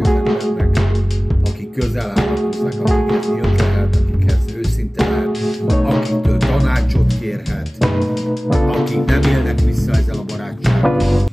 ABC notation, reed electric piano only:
X:1
M:4/4
L:1/16
Q:"Swing 16ths" 1/4=85
K:F#m
V:1 name="Reed electric piano"
[A,FG]12 [A,FG]4 | [A,FG]12 [A,FG]4 | [B,,A,^Dc]12 [B,,A,DB]4 | [C,B,D^EA]12 z [C,B,DEB]3 |]